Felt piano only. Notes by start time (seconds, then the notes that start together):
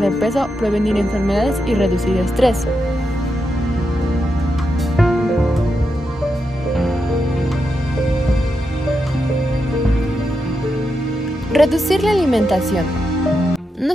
0.02 A4
0.90 G4
1.35 A4
1.78 A#4
2.67 C5
5.29 C5
6.21 D5
6.66 C5
7.09 A#4
7.97 C5
8.87 D5
9.29 C5
9.72 A#4
10.62 A4
11.50 A#4
12.39 C5
13.26 D#5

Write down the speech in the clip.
de peso, prevenir enfermedades y reducir estrés. Reducir la alimentación. No